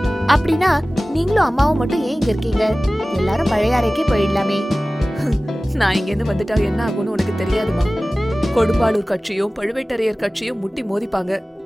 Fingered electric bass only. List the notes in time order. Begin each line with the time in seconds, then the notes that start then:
Already playing: G2
0.21 G2
0.67 F1
1.15 G1
1.59 G1
2.22 B1
2.70 D2
3.15 F1
3.63 C2
4.08 D2
4.70 D3
5.18 D3
5.63 C2
6.12 D2
6.57 D2
7.19 F#2
7.67 A1
8.12 C2
8.60 E2